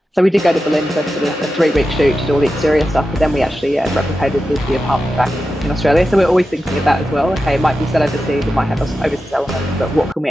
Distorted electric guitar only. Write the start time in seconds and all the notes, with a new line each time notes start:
1.76 B1
2.46 B1
2.81 A2
3.16 B1
3.87 F#2
4.22 B1
4.57 B1
5.26 B1
5.61 A2
5.97 B1
6.67 F#2
7.02 B1
7.35 B1
8.08 B1
8.41 A2
8.77 B1
9.48 F#2
9.83 B1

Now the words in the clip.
So we did go to Berlin for sort of yeah. a three week shoot to do all the exterior stuff, but then we actually replicated the, the, apartment back in Australia. So we're always thinking of that as well. Okay, it might be set overseas, it might have overseas elements, but what can we